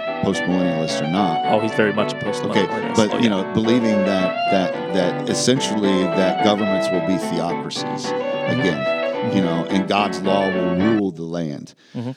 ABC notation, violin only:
X:1
M:4/4
L:1/8
Q:"Swing" 1/4=218
K:D
V:1 name="Violin"
e z d c4 g | f f2 e d d e d | B2 A2 ^A3 z | [K:Bm] z2 B c2 e2 ^e- |
^e c B4 z2 | z2 =c e2 f2 e- | e3 z4 z | z2 B c2 d2 e- |
e c B4 z2 | z2 c d c2 d z |]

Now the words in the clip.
post millennialist or not. oh, he's very much a post Okay, millennialist. but oh, you know, believing that that that essentially that governments will be theocracies Mm-hmm. again, you know, and God's law will rule the land, Mm-hmm.